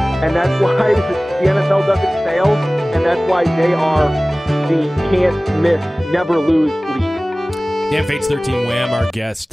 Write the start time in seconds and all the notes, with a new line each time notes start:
Already playing: C2 A2 G3 C4 E4 G5
0.12 A2 G3 C4 E4 E5, bodhran
0.24 A2 G3 C5
0.29 C4 E4 D5, bodhran
0.43 A2 C3 G3 C4 E4 D5, bodhran
0.61 A2 G3 C4 E4 B4, bodhran
0.78 A2 G3 C4 E4, bodhran
0.82 A4
0.93 D2 A2 D3 A3 F#4 D5, bodhran
1.12 A2 D3 A3 F#4 B4, bodhran
1.28 A2 D3 A3 F#4 C5
1.44 A2 D3 A3 F#4 D5, bodhran
1.62 A2 D3 A3 F#4, bodhran
1.78 A2 D3 A3 F#4, bodhran
1.94 D2 A2 D3 A3 F#4 F#5, bodhran
1.99 F#5
2.11 A2 D3 A3 F#4 E5, bodhran
2.17 E5
2.28 A2 D3 A3 F#4 D5, bodhran
2.32 D5
2.44 A2 D3 A3 F#4 D5, bodhran
2.62 A2 D3 A3 F#4 B4, bodhran
2.78 A2 D3 A3 F#4 A4, bodhran
2.83 A4
2.93 E2 G2 E3 B3 F#4 B4, bodhran
3.12 G2 E3 B3 F#4 A4, bodhran
3.16 A4
3.29 G2 E3 B3 F#4 G4, bodhran
3.33 G4
3.45 G2 E3 B3 F#4 G4, bodhran
3.62 G2 E3 B3 F#4, bodhran
3.79 G2 E3 B3 F#4, bodhran
3.95 D2 A2 D3 A3 F#4 F#5, bodhran
4.00 F#5
4.14 A2 D3 A3 F#4 E5, bodhran
4.18 E5
4.29 A2 D3 A3 D5, bodhran
4.34 F#4
4.46 A2 D3 A3 F#4 D5, bodhran
4.64 A2 D3 A3 B4, bodhran
4.68 F#4
4.81 A2 D3 A3 F#4 A4
4.96 G1 A2 D3 B3 G4, bodhran
5.15 A2 D3 B3, bodhran
5.19 G4
5.31 A2 D3 B3 G4, bodhran
5.46 G2 A2 D3 B3 G4, bodhran
5.65 A2 D3 B3 G4, bodhran
5.81 A2 D3 B3 G4, bodhran
5.98 G2 G3 B4, bodhran
6.16 D5, bodhran
6.29 D5 E5, bodhran
6.34 D5
6.49 B4, bodhran
6.66 A4, bodhran
6.83 G4, bodhran
6.99 E4, bodhran
7.17 F#4, bodhran
7.32 G4, bodhran
7.49 A4, bodhran
7.67 bodhran
7.83 bodhran
7.99 B4, bodhran
8.18 A4, bodhran
8.33 G4, bodhran
8.50 B4, bodhran
8.68 D5, bodhran
8.84 E5, bodhran
8.88 E5
9.00 D5, bodhran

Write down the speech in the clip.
and that's why the NFL doesn't fail, and that's why they are the can't miss, never lose league. Dan Fetes 13 WHAM, our guest.